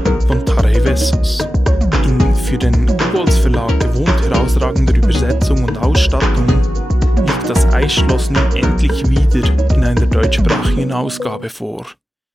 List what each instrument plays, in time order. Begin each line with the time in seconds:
Already playing: ambient pad A#4
0.05 808-style bass B1, synth pluck F#3 B3 D#4 A#4, ambient pad B3, nylon-string guitar B3 G#4, kick, low conga, shaker
0.20 shaker
0.32 nylon-string guitar C#4 A#4, cross-stick
0.47 808-style bass A#1, synth pluck A#4, shaker
0.59 kick, high bongo, shaker
0.74 nylon-string guitar D#4 B4, synth pluck B4, shaker
0.86 808-style bass C#2, ambient pad C#3 F#4, synth pluck F#3 B3 C#4 G#4 C#5, low bongo, shaker
1.01 nylon-string guitar E4 C#5, low bongo, shaker
1.12 nylon-string guitar F#4 D#5, kick, low conga, shaker
1.28 shaker
1.40 synth pluck D#5, cross-stick, high bongo, low bongo, low conga, shaker
1.54 808-style bass B1, shaker
1.66 808-style bass C#2, nylon-string guitar F#4 C#5, synth pluck C#5, kick, cross-stick, high bongo, shaker
1.81 mid tom, shaker
1.93 808-style bass G#1, synth pluck F#3 B3 C#4 G#4, nylon-string guitar D#4 B4, cross-stick, clap, low bongo, shaker
2.08 nylon-string guitar B3 G#4, shaker
2.20 808-style bass G#1, synth pluck F#3 B3 D#4 G#4, ambient pad G#3 F#4 B4, nylon-string guitar B3 G#4, kick, low conga, shaker
2.35 shaker
2.47 nylon-string guitar D#4 B4, shaker
2.62 808-style bass B1, shaker
2.73 kick, high bongo, shaker
2.88 nylon-string guitar E4 C#5, mid tom, shaker
3.00 synth pluck F#3 B3 D#4 G#4, cross-stick, clap, low bongo, shaker
3.15 nylon-string guitar F#4 D#5, low bongo, shaker
3.27 808-style bass A#1, synth pluck F#3 C#4 E4 A#4, ambient pad E4 G#4 A#4, nylon-string guitar A#4 E5, kick, low conga, shaker
3.42 shaker
3.54 cross-stick, high bongo, low bongo, low conga
3.68 808-style bass C#2, synth pluck F#3 C#4 E4 A#4, shaker
3.80 nylon-string guitar F#4 D#5, kick, cross-stick, high bongo, shaker
3.95 shaker
4.07 808-style bass A#1, synth pluck F#3 C#4 E4 A#4, nylon-string guitar E4 C#5, cross-stick, clap, low bongo, shaker
4.22 nylon-string guitar C#4 A#4, shaker
4.34 808-style bass B1, synth pluck F#3 B3 D#4 A#4, nylon-string guitar B3 G#4, kick, low conga, shaker
4.49 shaker
4.61 nylon-string guitar C#4 A#4, shaker
4.76 808-style bass A#1, shaker
4.87 kick, high bongo, shaker
5.03 nylon-string guitar D#4 B4, mid tom, shaker
5.14 808-style bass C#2, ambient pad C#3 B3 F#4, synth pluck F#3 B3 C#4 G#4, low bongo, shaker
5.30 nylon-string guitar E4 C#5, low bongo, shaker
5.41 nylon-string guitar F#4 D#5, kick, low conga, shaker
5.57 shaker
5.68 cross-stick, high bongo, low bongo, low conga
5.83 808-style bass B1, shaker
5.95 808-style bass C#2, nylon-string guitar F#4 C#5, kick, cross-stick, high bongo, shaker
6.10 shaker
6.22 808-style bass G#1, synth pluck F#3 B3 C#4 G#4, nylon-string guitar D#4 B4, cross-stick, clap, low bongo, shaker
6.36 nylon-string guitar B3 G#4, shaker
6.48 808-style bass G#1, synth pluck F#3 B3 D#4 G#4, ambient pad G#3 B4, nylon-string guitar B3 G#4, kick, low conga, shaker
6.63 shaker
6.75 nylon-string guitar D#4 B4, shaker
6.90 808-style bass B1, shaker
7.02 kick, high bongo, shaker
7.17 nylon-string guitar E4 C#5, mid tom, shaker
7.29 synth pluck F#3 B3 D#4 G#4, cross-stick, clap, low bongo, shaker
7.44 nylon-string guitar F#4 D#5, low bongo, shaker
7.55 808-style bass A#1, synth pluck F#3 C#4 E4 A#4, ambient pad E4 G#4 A#4, nylon-string guitar A#4 E5, kick, low conga, shaker
7.71 shaker
7.83 cross-stick, high bongo, low bongo, low conga
7.97 808-style bass C#2, synth pluck F#3 C#4 E4 A#4, shaker
8.09 nylon-string guitar F#4 D#5, kick, cross-stick, high bongo, shaker
8.24 shaker
8.36 808-style bass A#1, synth pluck F#3 C#4 E4 A#4, nylon-string guitar E4 C#5, cross-stick, clap, low bongo, shaker
8.51 nylon-string guitar C#4 A#4, shaker
8.63 808-style bass B1, synth pluck F#3 B3 D#4 A#4, ambient pad B3, nylon-string guitar B3 G#4, kick, low conga, shaker
8.78 shaker
8.90 nylon-string guitar C#4 A#4, cross-stick
9.04 808-style bass A#1, shaker
9.16 kick, high bongo, shaker
9.31 nylon-string guitar D#4 B4, shaker
9.43 808-style bass C#2, ambient pad C#3 F#4, synth pluck F#3 B3 C#4 G#4, low bongo, shaker
9.58 nylon-string guitar E4 C#5, low bongo, shaker
9.69 nylon-string guitar F#4 D#5, kick, low conga, shaker
9.85 shaker
9.97 808-style bass B1, cross-stick, high bongo, low bongo, low conga, shaker
10.11 808-style bass C#2, shaker
10.23 nylon-string guitar F#4 C#5, kick, cross-stick, high bongo, shaker
10.38 808-style bass G#1, mid tom, shaker
10.50 synth pluck F#3 B3 C#4 G#4, nylon-string guitar D#4 B4, cross-stick, clap, low bongo, shaker
10.65 808-style bass F#1, nylon-string guitar B3 G#4, shaker
10.77 ambient pad G#2 F#3 B4, synth pluck F#3 B3 D#4 G#4 B4
11.05 synth pluck D#5
11.20 synth pluck B4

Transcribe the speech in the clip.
von Tarei Vessos. In für den Googles Verlag gewohnt herausragender Übersetzung und Ausstattung liegt das Eisschloss nun endlich wieder in einer deutschsprachigen Ausgabe vor.